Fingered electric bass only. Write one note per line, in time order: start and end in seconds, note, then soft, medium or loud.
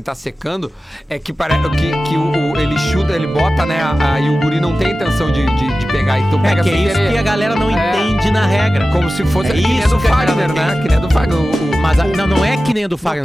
1.51 1.60 D2 medium
1.72 1.81 D2 loud
1.82 2.47 D3 medium
2.55 2.64 A1 medium
2.77 2.86 D3 medium
2.87 3.05 D2 medium
3.40 3.58 D2 medium
3.92 4.10 D2 medium
4.12 4.40 D3 medium
4.43 4.62 D3 medium
4.66 4.84 A1 medium
5.07 5.16 A1 medium
5.27 5.36 C2 medium
5.37 5.56 C2 medium
5.68 5.78 G1 medium
5.91 5.99 G1 medium
6.01 6.65 G2 medium
6.74 6.83 D2 medium
6.95 7.04 G2 medium
7.06 7.24 G1 medium
7.58 7.76 G1 medium
8.09 8.27 G1 medium
8.31 8.58 G2 medium
8.61 8.79 G2 medium
8.82 9.00 D2 medium
9.24 9.33 D2 medium
9.44 9.53 F1 medium
9.55 9.73 F1 medium
9.85 9.95 D2 medium
10.06 10.16 D2 medium
10.16 10.81 D3 medium
10.89 10.99 A1 medium
11.11 11.20 D3 medium
11.21 11.39 D2 medium
11.73 11.92 D2 medium
12.26 12.44 D2 medium
12.45 12.73 D3 medium